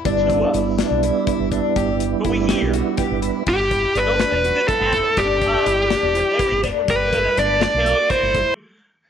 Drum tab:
CC |-------|-------|x------|-------|
HH |xxxxxxx|xxxxxxx|-xxxxxx|xxxxxxx|
SD |---o---|---o-o-|---o---|---o--o|
BD |oo---oo|o-o--o-|oo---oo|oo---oo|

CC |-------|
HH |xxxxxxx|
SD |---o---|
BD |oo---oo|